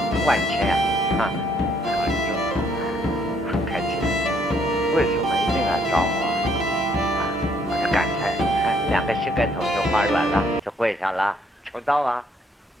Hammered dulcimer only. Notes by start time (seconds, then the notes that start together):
Already playing: A#3 C4 D4 F4 G4
0.15 E4
0.64 G4
1.84 F4
2.09 E4
2.57 A#3
3.07 E4
3.79 F4
4.02 E4
4.28 D4
4.51 A#3
4.99 F4
5.23 G4
5.47 F4
5.82 E4
6.20 F4
6.43 G4
6.55 E4
6.93 D4
7.16 E4
7.66 F4
7.83 F4
7.89 E4
8.39 G4
9.61 F3
9.86 E3
10.09 D3
10.35 A#2